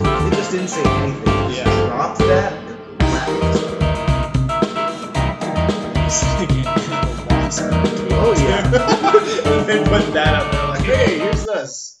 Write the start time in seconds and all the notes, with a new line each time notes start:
Already playing: D3 F3 A3 C4
0.04 G4 A4 C5 F5, kick, snare, closed hi-hat
0.19 D#2, muted clean electric guitar stroke, closed hi-hat
0.31 A4 C5 F5, snare
0.46 closed hi-hat
0.58 muted clean electric guitar stroke, open hi-hat
0.72 A4 C5 G5, closed hi-hat
0.84 G1 D3 F3 A3 C4 G4 A4 C5 G5, kick, snare, crash
1.26 G1 D3 F3 A3 C4 G4 A4 C5 F5, kick, snare
1.66 G1 D3 F3 A3 C4 G4 A4 C5 F5, kick, snare
2.19 G1 D3 F3 A3 C4 G4 A4 C5 G5, kick, snare, crash
3.00 C2 E3 G3 A#3 D#4 E4 A#4 D#5, kick, crash
3.14 muted clean electric guitar stroke, closed hi-hat
3.27 D#3 G3 A#3 D#4, muted clean electric guitar stroke, closed hi-hat
3.33 E3
3.41 E2 E4 A#4 D#5, closed hi-hat
3.55 muted clean electric guitar stroke, snare
3.68 muted clean electric guitar stroke, muted fingered electric bass stroke, closed hi-hat
3.80 D#2 E4 A#4 D#5, kick, closed hi-hat
3.95 E4 A#4 D#5, closed hi-hat
4.07 C2 E4 A#4 D#5, kick, closed hi-hat
4.23 closed hi-hat
4.34 C3, muted clean electric guitar stroke, kick, closed hi-hat
4.49 E4 A#4 E5, closed hi-hat
4.62 snare
4.76 E4 A#4 E5, snare, closed hi-hat
4.88 muted clean electric guitar stroke, open hi-hat
5.02 muted clean electric guitar stroke, closed hi-hat
5.14 C2 E3 G3 A#3 D#4 E4 A#4 D#5, closed hi-hat
5.30 muted clean electric guitar stroke
5.41 E3 G3 A#3 D#4, muted clean electric guitar stroke, closed hi-hat
5.56 E2 E4 A#4 D#5, closed hi-hat
5.69 snare
5.82 muted fingered electric bass stroke, muted clean electric guitar stroke, closed hi-hat
5.95 D#2 E4 A#4 D#5, kick, closed hi-hat
6.09 E4 A#4 D#5, closed hi-hat
6.22 C2 E4 A#4 D#5, kick, closed hi-hat
6.37 closed hi-hat
6.49 C3, muted clean electric guitar stroke, kick, snare, closed hi-hat
6.63 E4 A#4 E5, closed hi-hat
6.76 snare
6.90 E4 A#4 E5, snare, closed hi-hat
7.02 muted clean electric guitar stroke, kick, open hi-hat
7.17 muted clean electric guitar stroke, closed hi-hat
7.30 C2 E3 G3 A#3 D#4 E4 A#4 D#5, kick, closed hi-hat
7.43 muted clean electric guitar stroke, closed hi-hat
7.57 E3 G3 A#3 D#4, muted clean electric guitar stroke, closed hi-hat
7.71 E2 E4 A#4 D#5, closed hi-hat
7.84 muted clean electric guitar stroke, snare
7.98 muted fingered electric bass stroke, muted clean electric guitar stroke, closed hi-hat
8.10 D#2 E4 A#4 D#5, kick, closed hi-hat
8.24 E4 A#4 D#5, closed hi-hat
8.37 C2 E4 A#4 D#5, kick, closed hi-hat
8.51 closed hi-hat
8.64 C3, muted clean electric guitar stroke, kick, closed hi-hat
8.79 E4 A#4 E5, closed hi-hat
8.92 muted clean electric guitar stroke, snare
9.06 E4 A#4 E5, snare
9.18 muted clean electric guitar stroke, open hi-hat
9.33 muted clean electric guitar stroke, closed hi-hat
9.44 F1 D#3 G3 A3 D4 D#4 A4 D5, closed hi-hat
9.59 muted clean electric guitar stroke, closed hi-hat
9.71 D#3 G3 A3 D4, muted clean electric guitar stroke, closed hi-hat
9.86 A1 D#4 A4 D5, kick, closed hi-hat
9.98 muted clean electric guitar stroke, snare
10.12 muted clean electric guitar stroke, muted fingered electric bass stroke
10.25 G1 D#4 A4 D5, kick, closed hi-hat
10.40 D#4 A4 D5, closed hi-hat
10.52 D#4 A4 D5, kick, closed hi-hat
10.79 muted fingered electric bass stroke, muted clean electric guitar stroke, kick, snare, closed hi-hat
10.94 F1 D#4 A4 D#5, closed hi-hat
11.06 muted clean electric guitar stroke, snare
11.20 D#4 A4 D#5, closed hi-hat
11.33 muted clean electric guitar stroke, kick, open hi-hat